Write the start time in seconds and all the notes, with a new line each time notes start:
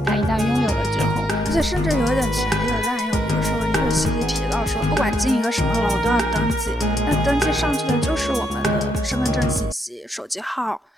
Already playing: C#2 C#3 B3 F4
0.07 G#3, cross-stick, shaker
0.23 C#2 G#3, kick, tabla na, tabla tin, tabla ge, shaker
0.37 G#3 G#4, shaker
0.53 tabla na, tabla tin, tabla ge, shaker
0.68 G#1 A#4, kick, closed hi-hat, shaker
0.85 closed hi-hat, shaker
0.99 low conga, shaker
1.15 G#1, shaker
1.29 G#3, cross-stick, closed hi-hat, shaker
1.45 G#3, closed hi-hat, shaker
1.60 G#3, kick, shaker
1.76 G#1, low conga, shaker
1.90 D#3 B4, closed hi-hat, shaker
2.07 closed hi-hat, shaker
2.21 G#1, shaker
2.37 B3, shaker
2.52 cross-stick, closed hi-hat, low conga, shaker
2.68 G#1, closed hi-hat, shaker
2.83 shaker
2.99 closed hi-hat, shaker
3.12 G#1 G#3 A#4, kick, closed hi-hat, shaker
3.29 G#3, closed hi-hat, low conga, shaker
3.43 G#3, shaker
3.60 G#1, shaker
3.74 D#3, cross-stick, closed hi-hat, shaker
3.91 closed hi-hat, shaker
4.05 G#4, kick, low conga, shaker
4.20 G#1 B3, closed hi-hat, shaker
4.36 closed hi-hat, shaker
4.52 closed hi-hat, shaker
4.66 G#1, kick, shaker
4.82 low conga, shaker
4.96 G#3, cross-stick, closed hi-hat, shaker
5.13 G#1 G#3, kick, closed hi-hat, shaker
5.27 G#3 A#4, shaker
5.44 closed hi-hat, shaker
5.58 A#1 D#3, kick, closed hi-hat, low conga, shaker
5.74 closed hi-hat, shaker
5.90 shaker
6.05 A#1 A#3, shaker
6.19 cross-stick, closed hi-hat, shaker
6.36 closed hi-hat, low conga, shaker
6.50 kick, shaker
6.66 A#1, shaker
6.80 G#3 G#4, closed hi-hat, shaker
6.97 G#3, closed hi-hat, shaker
7.11 A#1 G#3, low conga, shaker
7.28 shaker
7.42 D#3, cross-stick, closed hi-hat, shaker
7.58 A#1, closed hi-hat, shaker
7.73 shaker
7.89 A#3, closed hi-hat, low conga, shaker
8.03 C#2 C#5, kick, closed hi-hat, shaker
8.20 closed hi-hat, shaker
8.35 shaker
8.50 C#2, shaker
8.64 G#3, cross-stick, closed hi-hat, low conga, shaker
8.80 G#3, closed hi-hat, shaker
8.94 G#3, kick, shaker
9.11 C#2, closed hi-hat, shaker
9.25 D#3, closed hi-hat, shaker
9.42 closed hi-hat, low conga, shaker
9.56 G#1, kick, shaker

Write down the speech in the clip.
他一旦拥有了之后，而且甚至有一点权利的滥用，比如说你西西提到说，不管进一个什么楼都要登记，那登记上去的就是我们的身份证信息、手机号、